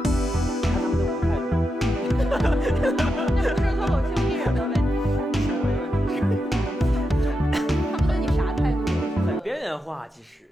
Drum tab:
CC |x-------|--------|--------|--------|
SD |--o---o-|--o---o-|--o---o-|--o---o-|
BD |o------o|o--ooo--|o------o|o--ooo--|